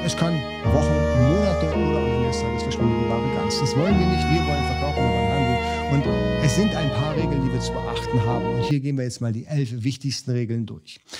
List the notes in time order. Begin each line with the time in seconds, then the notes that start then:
Already playing: A#3 D#4 A#4 D#5
0.10 G#4
0.64 D#2 A#4 D5
1.18 G#4
1.72 G#3 F4 F#4 A#4
2.25 F4
2.79 G#3 F4 G#4 A#4
3.90 D#2 F#4 F#5
4.96 F#3 D#4 A#4 F5
6.04 B1 G#3 D#4 G#4 B4 D#5
6.59 G#4
7.16 A#1 A#4
8.30 F#3 D#4 A#4